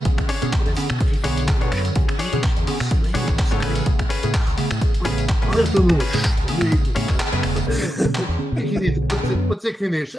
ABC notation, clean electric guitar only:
X:1
M:4/4
L:1/16
Q:"Swing 16ths" 1/4=126
K:Bdor
V:1 name="Clean electric guitar"
z2 [DGc]2 z6 [DGc]2 z [DGc] z2 | z2 [DGc]2 z6 [DGc]2 z [DGc] [CGB]2 | z2 [CGB]2 z6 [CGB]2 z [CGB] z2 | z2 [CGB]2 z6 [CGc]2 z [CGB] z2 |
[DGc] z2 [DGc] z [DGc]2 z2 [DGc] z2 [DGc]2 z2 |]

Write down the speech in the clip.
hum, parece que vive aqui no obscurantismo, no silêncio, no secreto. Tal. Qual é o teu número? Não digo, não é? Pode ser, pode ser, pode ser que vendeste.